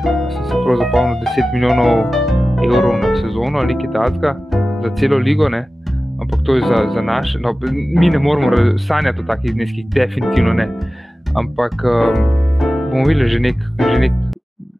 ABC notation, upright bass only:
X:1
M:4/4
L:1/8
Q:"Swing" 1/4=134
K:C
V:1 name="Upright bass" clef=bass
_D,,2 _C,,2 _E,,2 D,,2 | C,,2 B,,,2 (3A,,, G,,, E,,, (3E,, ^C,, A,,, | D,,2 F,, z G,,2 _A,,2 | E,,2 C,,2 D,,2 E,,2 |
C,,2 D,,2 E,, z G,,2 | (3F,, E,, C,, A,,2 G,, z F,, z | E,,2 D,, z A,,,2 ^C,,2 | D,,2 G,,,2 A,,,2 B,,,2 |]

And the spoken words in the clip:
sem se prav zapomnil, 10 milijonov evrov na sezono ali nekaj tacga za celo ligo, ne? ampak to je za, za naše. No, mi ne moramo sanjati o takih zneskih, definitivno ne. Ampak um, bomo videli že nek. Že nek